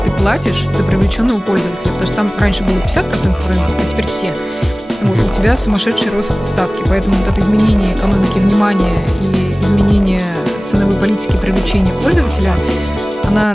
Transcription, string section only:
Already playing: F#4 C#6
1.02 E4
1.28 F#5
1.52 B4
5.47 F#4
5.98 C#5
9.91 E4
10.05 B4
10.85 F#5

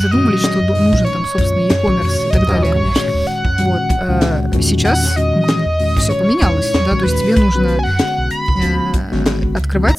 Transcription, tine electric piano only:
0.13 A#2 D#3 G#3 C#4 F#4
0.74 A#2 D#3 G#3 C#4 D#4
1.39 A#2 D#3 G#3 C#4 F4
1.88 A#2 D#3 G#3 C#4 F#4
2.51 A#2 D#3 G#3 C#4 F#4
2.96 A#2 D#3 G#3 C#4 F#4
3.60 A#2 D#3 G#3 C#4 F#4
4.09 A#2 D#3 G#3 C#4 F#4
4.54 A#2 D#3 G#3 C#4 F#4
5.17 A#2 D#3 G#3 C#4 F#4
5.79 A#2 D#3 G#3 C#4 F#4
6.42 A#2 G#3 C#4 D#4 E4
6.91 A#2 D#3 G#3 C#4 F#4
7.55 D3 G#3 B3 C#4 F#4
7.99 D3 G#3 B3 C#4 F#4
8.62 D3 G#3 B3 C#4 F#4
9.11 D3 G#3 B3 C#4 F#4
9.75 D3 G#3 B3 C#4 F#4

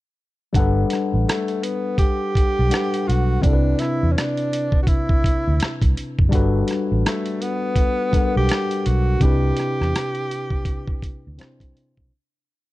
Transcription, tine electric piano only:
0.53 G3 D4 F#5
0.58 A4 B4
2.70 G3 D4 A4 B4 F#5
3.40 C3 C4 D4
3.45 E4 A4
3.53 B4
6.29 G3 D4 F#4
6.34 A4 B4
8.12 G3 D4 A4 A#4 F#5
8.21 B4
9.19 C3 C4 D4
9.24 E4 B4
11.37 C3 C4 D4 E4 C5

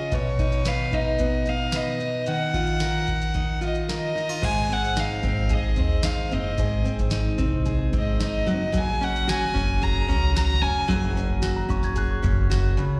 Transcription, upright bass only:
4.43 G#1
5.23 G#1
5.77 D#2
6.32 F#1
6.58 G#1
7.00 G#1
7.39 C2
7.93 G#1
8.47 F#1
9.55 F#1
10.09 C#2
10.62 F1
10.89 F#1
11.30 F#1
11.70 F#1
12.24 F#1
12.78 C#2

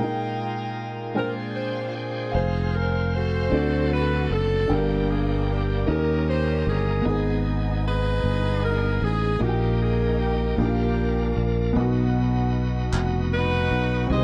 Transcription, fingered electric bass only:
2.35 F1
3.52 D2
4.31 F#1
4.70 G1
5.88 D#2
6.67 G1
7.06 G#1
8.24 G1
9.02 A1
9.41 A#1
10.58 A#1
11.37 A#1
11.76 B1
12.93 F1
13.71 B1
14.10 C2

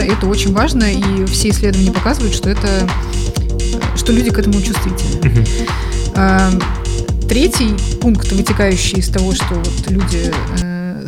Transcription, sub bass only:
0.34 A1
0.81 A1
1.04 A1
1.27 A1
1.74 G1
2.20 G1
2.67 G1
2.90 G1
3.13 G1
3.60 G1
4.06 G1
4.53 G1
4.76 G1
4.99 G1
5.46 G1
5.92 G1
6.39 G1
6.62 G1
6.85 G1
7.32 G1
7.78 G1
8.25 G1
8.48 G2
8.71 F1
9.18 A1
9.64 A1
10.11 A1
10.34 A1
10.57 A1

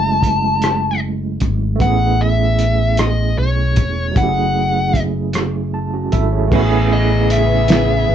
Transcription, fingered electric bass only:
Already playing: F#1
1.42 G#1
1.81 A1
3.38 B1
3.78 E1
4.16 F#1
6.14 G#1
6.52 A1
8.09 G#1

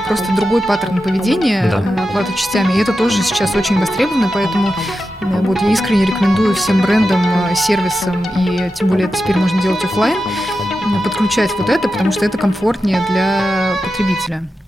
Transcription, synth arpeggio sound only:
0.07 F#5
0.18 F#3
0.30 A4
0.41 F#5
0.63 A4
0.74 F#5
0.86 F#3
0.97 A4
1.08 F#5
1.19 F#3
1.30 A4
1.42 F#5
1.64 A4
1.75 G#2
1.86 B3
1.98 F#4
2.09 G#2
2.20 B3
2.54 B3
2.65 F#4
2.76 G#2
2.87 B3
2.98 F#4
3.09 G#2
3.21 B3
3.32 F#4
3.43 G#2
3.54 F#4
3.65 E5
3.77 E3
3.88 F#4
3.99 E5
4.21 F#4
4.33 E5
4.44 E3
4.55 F#4
4.66 E5
4.77 E3
4.88 F#4
5.00 E5
5.22 F#4
5.33 G#2
5.44 B3
5.56 F#4
5.67 G#2
5.78 B3
6.12 B3
6.23 F#4
6.34 G#2
6.45 B3
6.56 F#4
6.68 G#2
6.79 B3
6.90 F#4
7.01 G#2
7.12 A4
7.23 F#5
7.35 F#3
7.46 A4
7.57 F#5
7.80 A4
7.91 F#5
8.02 F#3
8.13 A4
8.24 F#5
8.36 F#3
8.47 A4
8.58 F#5
8.80 A4
8.91 G#2
9.03 D#4
9.14 G#4
9.25 G#2
9.36 D#4
9.70 D#4
9.81 G#4
9.92 G#2
10.03 D#4
10.15 G#4
10.26 G#2
10.37 D#4
10.48 G#4
10.59 G#2
10.71 D#4
10.82 G#4
10.93 G#2
11.04 D#4
11.16 G#4
11.38 D#4
11.49 G#4
11.60 G#2
11.71 D#4
11.83 G#4
11.94 G#2
12.05 D#4
12.16 G#4
12.39 D#4

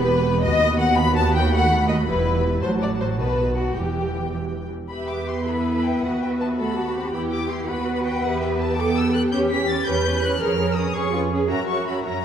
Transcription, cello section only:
Already playing: E2
0.44 D#2
2.09 E2
2.63 A2
3.19 B2
3.76 E2
4.90 B4
6.58 A4
6.77 F#4
6.95 G4
7.68 B4
8.78 A4
9.33 G4
9.86 B4
10.40 A#4
10.94 G#4
11.12 F4
11.31 G#4
11.50 F#4
12.05 C#4

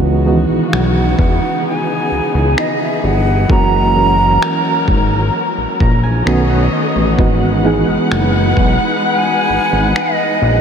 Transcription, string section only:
Already playing: C#3 E3 B3 D#4 F#4
1.65 G#4
3.50 F#3 A#4
6.27 B3 A4 C#5 D#5
7.19 G#3 D#4 B4 F#5

